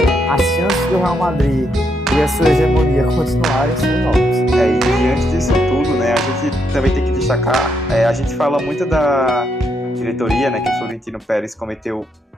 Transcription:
<<
  \new Staff \with { instrumentName = "Nylon-string guitar" } { \time 4/4 \key b \major \tempo 4 = 88 gis'8 b'2~ b'8 gis'8 fis'8~ | fis'4. dis'8 fis'8 fis'8 gis'4 | fis'2. r4 | r8 dis''4 fis''4. gis''8 fis''8 | }
  \new Staff \with { instrumentName = "Upright piano" } { \time 4/4 \key b \major <b gis' e''>2.~ <b gis' e''>8 <b fis' dis''>8~ | <b fis' dis''>2.~ <b fis' dis''>8 r8 | <ais fis' cis''>1 | r1 | }
  \new Staff \with { instrumentName = "Steel-string acoustic guitar" } { \time 4/4 \key b \major e8 b8 gis8 e'4 gis'8 gis8 b,8 | b,8 b8 fis8 dis'8 b,8 b'8 fis8 dis'8 | fis8 cis'8 cis'8 e'16 fis'16 fis8 ais'8 cis'8 fis'8 | b,8 b8 fis8 b'8 b,4 fis8 dis'8 | }
  \new Staff \with { instrumentName = "Upright bass" } { \clef bass \time 4/4 \key b \major e,8 e,8 b,,8 cis,8 b,,8 dis,8 cis,8 b,,8~ | b,,8. ais,,8. b,,8 b,8 dis,8 b,,8 e,,8 | fis,,8 fis,,8 gis,,8 fis,,8 cis,8 ais,,8 cis,8 b,,8 | r1 | }
  \new DrumStaff \with { instrumentName = "Drums" } \drummode { \time 4/4 bd8 tamb8 hc8 tamb8 bd8 tamb8 hc8 tamb8 | bd8 tamb8 hc8 tamb8 bd8 tamb8 hc8 tamb8 | bd8 tamb8 hc8 tamb8 bd8 tamb8 hc8 tamb8 | bd4 bd4 bd4 bd4 | }
>>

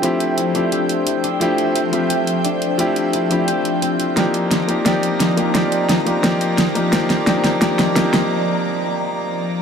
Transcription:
<<
  \new Staff \with { instrumentName = "Analog synth pad" } { \time 4/4 \key c \dorian \tempo 4 = 174 << { <c'' e'' g''>1~ | <c'' e'' g''>1~ | <c'' e'' g''>1 | <d'' bes''>1~ |
<d'' bes''>1~ | <d'' bes''>1~ | <d'' bes''>1 | } \\ { f1~ | f1~ | f1~ | f1~ |
f1~ | f1~ | f1 | } >> }
  \new Staff \with { instrumentName = "Harp" } { \time 4/4 \key c \dorian r4 e'8 d'8 g'8 r8 e'8 d'8 | c'8 r8 e'8 f'8 g'8 r8 d'8 r8 | r4 e'8 d'8 g'8 r8 c'8 f'8 | c'8 r8 ees'8 f'8 c'8 r8 ees'8 f'8 |
c'8 r8 ees'8 f'8 c'8 r8 ees'8 f'8 | c'8 r8 c'8 r8 c'8 r8 c'8 r8 | r1 | }
  \new Staff \with { instrumentName = "Grand piano" } { \time 4/4 \key c \dorian <f a c' e' g'>4. <f a c' e' g'>2~ <f a c' e' g'>8 | <f a c' e' g'>4. <f a c' g' e''>2~ <f a c' g' e''>8 | <f a c' e' g'>4. <f a c' e' g'>2~ <f a c' e' g'>8 | <f bes d' ees' g'>4. <f bes d' ees' g'>8 <f bes ees' g' d''>4. <f bes d' ees' g'>8 |
<f bes ees' g' d''>4. <f bes d' ees' g'>8 <f bes ees' g' d''>4. <f bes d' ees' g'>8 | <f bes ees' g' d''>4 <f bes d' ees' g'>4 <f bes d' ees' g'>4 <f bes d' ees' g'>4 | r1 | }
  \new Staff \with { instrumentName = "Sub bass" } { \clef bass \time 4/4 \key c \dorian r4. d,,4 d,4. | d,4. d,,2 a,,16 r16 | r4. d,,4~ d,,16 d,4~ d,16 | c,4. r2 r8 |
r2 r8 c,4. | r1 | r1 | }
  \new DrumStaff \with { instrumentName = "Drums" } \drummode { \time 4/4 hh8 hh8 hh8 hh8 hh8 hh8 hh8 hh8 | hh8 hh8 hh8 hh8 hh8 hh8 hh8 hh8 | hh8 hh8 hh8 hh8 hh8 hh8 hh8 hh8 | <hh sn>8 hh8 <hh sn>8 hh8 <hh sn>8 hh8 <hh sn>8 hh8 |
<hh sn>8 hh8 <hh sn>8 hh8 <hh sn>8 hh8 <hh sn>8 hh8 | <hh sn>8 <hh sn>8 <hh sn>8 <hh sn>8 <hh sn>8 <hh sn>8 <hh sn>8 <hh sn>8 | r4 r4 r4 r4 | }
>>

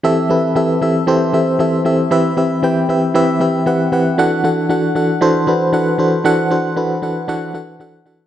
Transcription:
\new Staff \with { instrumentName = "FM electric piano" } { \time 4/4 \key a \dorian \tempo 4 = 116 <e c' g' a' e''>8 <e c' g' a' b'>8 <e c' g' a' e''>8 <e c' g' a' e''>8 <e c' g' a' c''>8 <e c' g' a' e''>8 <e c' g' a' e''>8 <e c' g' a' e''>8 | <e c' g' b' e''>8 <e c' g' b' e''>8 <e c' g' b' g''>8 <e c' g' b' e''>8 <e c' g' b' e''>8 <e c' g' b' e''>8 <e c' g' b' fis''>8 <e c' g' b' fis''>8 | <e d' fis' a' fis''>8 <e d' fis' a' fis''>8 <e d' fis' a' fis''>8 <e d' fis' a' fis''>8 <e d' fis' a' c''>8 <e d' fis' a' b'>8 <e d' fis' a' fis''>8 <e d' fis' a' c''>8 | <e d' fis' a' fis''>8 <e d' fis' a' c''>8 <e d' fis' a' b'>8 <e d' fis' a' fis''>8 <e d' fis' a' fis''>8 <e d' fis' a' fis''>8 <e d' fis' a' fis''>8 <e d' fis' a' fis''>8 | }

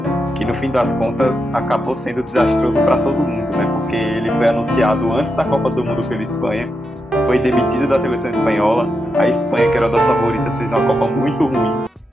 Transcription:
\new Staff \with { instrumentName = "Grand piano" } { \clef bass \time 6/8 \key d \minor \tempo 4. = 51 << { <f des'>4 <des bes>8 <des aes>4 r8 | <a e'>8 <f d'>4 <f c'>4 <d bes>8 | <e c'>4 <c a>8 <c g>4 r8 | <d' g'>8 <a f'>4 <a e'>4 <f d'>8 |
<des' bes'>8 <c' a'>4 <bes g'>4 <a f'>8 | } \\ { des,8 aes,8 f4 f4 | d,8 a,8 f8 d8 f4 | c,8 g,8 e4 e4 | d,8 a,8 f8 d8 f4 |
des,8 bes,8 des8 bes,8 des4 | } >> }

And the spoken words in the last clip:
que no fim das contas acabou sendo desastroso para todo mundo, né? Porque ele foi anunciado antes da Copa do Mundo pela Espanha, foi demitido da seleção espanhola. A Espanha, que era uma das favoritas, fez uma Copa muito ruim